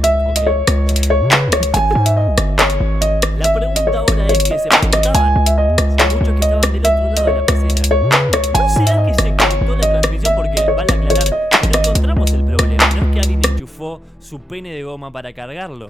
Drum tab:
HH |x-----------------x-----------------x-----------x---x---x---------------x-----------x-----x-----|x-----------------x-----------------x-----------x-----x-----------------x-----------x-----------|x-----------------x-----------------x-----------x--x--x--x--------------x-----x-----x-----x-----|x-----------------x-----------------x-----------x-----x-----------------x-----------x-----------|
CP |------------------------------------------------------------------------x-----------------------|------------------------------------------------x-----------------------------------------------|------------------------------------------------------------------------x-----------------------|------------------------------------------------x-----------------------------------------------|
SD |------------------------------------r-----------------------------------------------r-----------|------------------------------------r-----------------------------------------------r-----------|------------------------------------r-----------------------------------------------r-----------|------------------------------------r-----------------------------------------------r-----------|

HH |x-----------------x-----------------x-----------x---x---x---------------x-----------x-----x-----|x-----------------x-----------------x-----------x-----x-----------------x-----------x-----------|x-----------------x-----------------x-----------x--x--x--x--------------x-----x-----x-----x-----|x-----------------x-----------------x-----------x-----x-----------------x-----------x-----------|
CP |------------------------------------------------------------------------x-----------------------|------------------------------------------------x-----------------------------------------------|------------------------------------------------------------------------x-----------------------|------------------------------------------------x-----------------------------------------------|
SD |------------------------------------r-----------------------------------------------r-----------|------------------------------------r-----------------------------------------------r-----------|------------------------------------r-----------------------------------------------r-----------|------------------------------------r-----------------------------------------------r-----------|